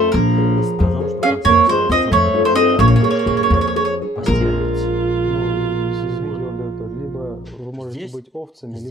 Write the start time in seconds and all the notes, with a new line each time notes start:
Already playing: A3 C5
0.12 A#1 F3 A#3 A#4
0.37 G#4 A#4 C#5
0.56 G#4 A#4 C#5
0.79 F2 F3
1.00 G#4 A#4 C#5
1.22 C#4 G#4 A#4 C#5 F5
1.44 F2 F3 A#3 C#5
1.66 G#3 C#4 F4 A#4 C5
1.89 F2 C4 C#4 F4 A#4 D#5
2.10 F2 F3 A3 C#5
2.34 D#4 F4 A4
2.45 A3 C5
2.55 C4 D#4 F4 A4 D#5
2.78 A#1 A#3 C#5
2.88 C#5
2.96 C#5
3.02 G#4 A#4 C#5
3.11 C#5
3.19 C#5
3.26 A#1 G#4 A#4 C#5
3.37 C#5
3.43 C#5
3.50 F2 F3 C#5
3.61 C#5
3.67 C#5
3.76 G#4 A#4 C#5
3.85 C#5
4.02 G#4 A#4 C#5
4.16 A#2
4.22 F3
4.26 A#1 G#3 F4 A#4
4.35 C#4
4.41 F4